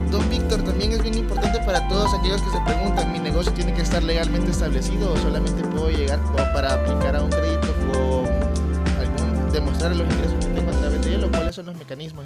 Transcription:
Already playing: analog synth bass D2, ambient pad D3 A3 F4 B4, tine electric piano F3 A3 C4 D4 G4, grand piano F5
0.07 shaker
0.18 tine electric piano F3 A3 C4 D4 B4, kick, snare, shaker
0.39 shaker
0.51 analog synth bass D1, closed hi-hat, shaker
0.68 analog synth bass C2, shaker
0.82 analog synth bass G1, ambient pad G3 D4 B4, kick, shaker
0.99 high bongo, shaker
1.13 closed hi-hat, shaker
1.31 shaker
1.37 grand piano G5
1.44 grand piano F5, kick, snare, shaker
1.62 shaker
1.75 analog synth bass G1, grand piano G5, closed hi-hat, shaker
1.90 tine electric piano F3 G3 B3 D4 G4, shaker
2.05 grand piano B5, kick, shaker
2.21 tine electric piano F3 G3 B3 D4 A4, shaker
2.38 closed hi-hat, shaker
2.53 grand piano A5, high bongo, shaker
2.66 grand piano F5, kick, snare, shaker
2.82 tine electric piano F3 G3 B3
2.86 tine electric piano D4 F4, shaker
2.97 grand piano G5, closed hi-hat, high bongo, shaker
3.17 shaker
3.29 analog synth bass G1, kick, shaker
3.47 high bongo, shaker
3.61 closed hi-hat, shaker
3.79 shaker
3.91 kick, snare, shaker
4.10 shaker
4.22 analog synth bass G1, closed hi-hat, shaker
4.37 tine electric piano F3 G3 B3, shaker
4.41 tine electric piano D4 F4
4.53 kick, shaker
4.72 shaker
4.85 closed hi-hat, shaker
5.03 shaker
5.14 tine electric piano F3 G3 B3 D4 A4, kick, snare, shaker
5.34 shaker
5.47 closed hi-hat, shaker
5.63 high bongo, shaker
5.77 analog synth bass D2, ambient pad D3 A3 C4 F4, kick, shaker
5.94 high bongo, shaker
6.08 closed hi-hat, shaker
6.25 shaker
6.38 grand piano E5, kick, snare, shaker
6.56 shaker
6.70 analog synth bass D2, grand piano D5, closed hi-hat, shaker
6.86 tine electric piano F3 A3 C4 D4 A4, shaker
7.01 grand piano C5, kick, shaker
7.17 tine electric piano F3 A3 C4 D4 B4, shaker
7.32 grand piano D5, closed hi-hat, shaker
7.49 high bongo, shaker
7.63 kick, snare, shaker
7.77 tine electric piano F3 A3 C4, shaker
7.82 tine electric piano D4 G4
7.93 analog synth bass D2, grand piano C5, closed hi-hat, high bongo, shaker
8.11 shaker
8.24 analog synth bass D2, grand piano D5, kick, shaker
8.41 high bongo, shaker
8.56 closed hi-hat, shaker
8.73 shaker
8.86 kick, snare, shaker
9.05 shaker
9.17 analog synth bass D2, closed hi-hat, shaker
9.32 tine electric piano F3 A3 C4, shaker
9.37 tine electric piano D4 G4
9.48 kick, shaker
9.66 snare, shaker
9.80 closed hi-hat, shaker
9.97 shaker
10.09 tine electric piano F3 A3 C4 D4 B4, kick, snare, shaker
10.28 shaker
10.41 analog synth bass D1, closed hi-hat, shaker
10.57 analog synth bass C2, high bongo, shaker
10.69 analog synth bass C2, ambient pad E3 G3 B4, tine electric piano G3 B3 C4, kick, crash, shaker
10.73 ambient pad C3, tine electric piano E4 B4
10.90 shaker
11.03 closed hi-hat, shaker
11.20 shaker
11.33 grand piano E5, kick, snare, shaker

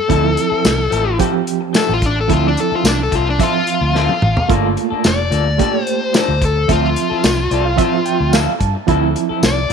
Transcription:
Already playing: lead electric guitar A4
0.08 fingered electric bass D2, clean electric guitar F3 C4 E4 A4, reed electric piano F3 C4 E4, kick, closed hi-hat
0.36 muted clean electric guitar stroke, closed hi-hat
0.50 clean electric guitar C4 E4 A4, muted fingered electric bass stroke
0.64 fingered electric bass C2, muted clean electric guitar stroke, snare, closed hi-hat, tambourine
0.78 muted clean electric guitar stroke
0.90 fingered electric bass A1, clean electric guitar F3 C4 E4 A4, closed hi-hat
1.05 muted clean electric guitar stroke
1.18 clean electric guitar F3 C4 E4 A4, reed electric piano F3 C4 G4, kick, closed hi-hat
1.33 muted clean electric guitar stroke
1.47 closed hi-hat
1.61 muted clean electric guitar stroke
1.73 clean electric guitar F3 C4 E4 A4, snare, closed hi-hat, tambourine
1.78 lead electric guitar A4
1.89 fingered electric bass A1
1.94 lead electric guitar F4
2.01 muted clean electric guitar stroke, kick, closed hi-hat
2.06 lead electric guitar D4
2.16 muted clean electric guitar stroke
2.21 lead electric guitar A4
2.28 fingered electric bass D2, reed electric piano F3 C4 E4, clean electric guitar F3 C4 E4 A4, kick, closed hi-hat
2.33 lead electric guitar F4
2.48 lead electric guitar D4
2.56 muted clean electric guitar stroke, closed hi-hat
2.60 lead electric guitar A4
2.71 clean electric guitar C4 E4 A4, muted fingered electric bass stroke
2.75 lead electric guitar F4
2.84 fingered electric bass C2, snare, closed hi-hat, tambourine
2.89 lead electric guitar D4
2.98 muted clean electric guitar stroke
3.03 lead electric guitar A4
3.11 fingered electric bass C2, clean electric guitar F3 C4 E4 A4, kick, closed hi-hat
3.15 lead electric guitar F4
3.26 lead electric guitar D4, muted clean electric guitar stroke
3.39 clean electric guitar F3 C4 E4 A4, reed electric piano F3 C4 E5, lead electric guitar F4, kick, closed hi-hat
3.54 muted clean electric guitar stroke
3.67 closed hi-hat
3.81 fingered electric bass D2, muted clean electric guitar stroke
3.94 clean electric guitar F3 C4 E4 A4, snare
4.09 high tom
4.21 fingered electric bass A1, muted clean electric guitar stroke, mid tom
4.37 muted clean electric guitar stroke, floor tom
4.49 fingered electric bass G1, clean electric guitar F3 A#3 D4 A4, reed electric piano A3 A#3 F4, kick, closed hi-hat
4.76 muted clean electric guitar stroke, closed hi-hat
4.90 clean electric guitar A#3 D4 A4, muted fingered electric bass stroke
5.04 fingered electric bass F1, lead electric guitar D5, muted clean electric guitar stroke, snare, closed hi-hat, tambourine
5.18 muted clean electric guitar stroke
5.30 fingered electric bass D2, clean electric guitar F3 A#3 D4 A4, closed hi-hat
5.46 muted clean electric guitar stroke
5.58 clean electric guitar F3 A#3 D4 A4, reed electric piano A3 A#3 G4, kick, closed hi-hat
5.73 muted clean electric guitar stroke
5.84 lead electric guitar C5, closed hi-hat
6.00 muted clean electric guitar stroke
6.13 clean electric guitar F3 A#3 D4 A4, snare, closed hi-hat, tambourine
6.17 lead electric guitar C5
6.28 fingered electric bass D2
6.41 lead electric guitar A4, muted clean electric guitar stroke, kick, closed hi-hat
6.56 muted clean electric guitar stroke
6.68 fingered electric bass D2, reed electric piano F3 C4 E5, clean electric guitar F3 C4 E4 A4, lead electric guitar F4, kick, closed hi-hat
6.96 muted clean electric guitar stroke, closed hi-hat
7.10 clean electric guitar C4 E4 A4, muted fingered electric bass stroke
7.23 fingered electric bass C2, muted clean electric guitar stroke, snare, closed hi-hat, tambourine
7.38 muted clean electric guitar stroke
7.51 fingered electric bass C2, clean electric guitar F3 C4 E4 A4, reed electric piano D5, closed hi-hat
7.65 reed electric piano F5, muted clean electric guitar stroke
7.77 reed electric piano F3 C4 E5, clean electric guitar F3 C4, kick, closed hi-hat
7.81 clean electric guitar E4 A4
7.94 muted clean electric guitar stroke
8.05 reed electric piano G5, closed hi-hat
8.20 fingered electric bass D2, muted clean electric guitar stroke
8.33 clean electric guitar F3 C4 E4 A4, reed electric piano F5, snare, closed hi-hat, tambourine
8.60 fingered electric bass G2, reed electric piano A5, muted clean electric guitar stroke, kick, closed hi-hat
8.75 muted clean electric guitar stroke
8.87 fingered electric bass D2, reed electric piano F3 C4 E4, clean electric guitar F3 C4 E4 A4, kick, closed hi-hat
9.16 muted clean electric guitar stroke, closed hi-hat
9.29 clean electric guitar C4 E4 A4, muted fingered electric bass stroke
9.42 fingered electric bass C2, lead electric guitar D5, muted clean electric guitar stroke, snare, closed hi-hat, tambourine
9.57 muted clean electric guitar stroke
9.69 clean electric guitar F3

